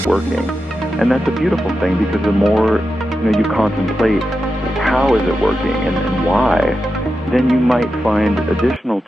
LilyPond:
<<
  \new Staff \with { instrumentName = "Synth arpeggio sound" } { \time 4/4 \key ees \dorian \tempo 4 = 137 ees'16 r8 bes'16 ees'16 r16 ees''16 ees'16 ees'16 r8 bes'16 ees'16 r16 ees''16 ees'16 | ees'16 r8 bes'16 ees'16 r16 ees''16 ees'16 ees'16 r8 bes'16 ees'16 r16 ees''16 ees'16 | c'16 r8 aes'16 c'16 r16 c''16 c'16 c'16 r8 aes'16 c'16 r16 c''16 c'16 | c'16 r8 aes'16 c'16 r16 c''16 c'16 c'16 r8 aes'16 c'16 r16 c''16 c'16 |
ees'16 r8 bes'16 ees'16 r16 ees''16 ees'16 ees'16 r8 bes'16 ees'16 r16 ees''16 ees'16 | }
  \new Staff \with { instrumentName = "String section" } { \clef bass \time 4/4 \key ees \dorian << { <ges bes>1~ | <ges bes>1 | <aes c'>1~ | <aes c'>1 |
<ges bes>1 | } \\ { ees1~ | ees1~ | ees1~ | ees1~ |
ees1 | } >> }
  \new Staff \with { instrumentName = "Analog synth bass" } { \clef bass \time 4/4 \key ees \dorian ees,1~ | ees,1 | aes,,1~ | aes,,1 |
ees,1 | }
  \new DrumStaff \with { instrumentName = "Drums" } \drummode { \time 4/4 r8 cgho16 cgho16 r4 r4 r8. cgho16 | r8 cgho16 cgho16 r4 r4 r4 | r8 cgho16 cgho16 r4 r4 r8. cgho16 | r8 cgho16 cgho16 r4 r4 r4 |
r8 cgho16 cgho16 r4 r4 r8. cgho16 | }
>>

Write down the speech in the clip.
working? And that's a beautiful thing because the more you know you contemplate how is it working and, and why, then you might find additional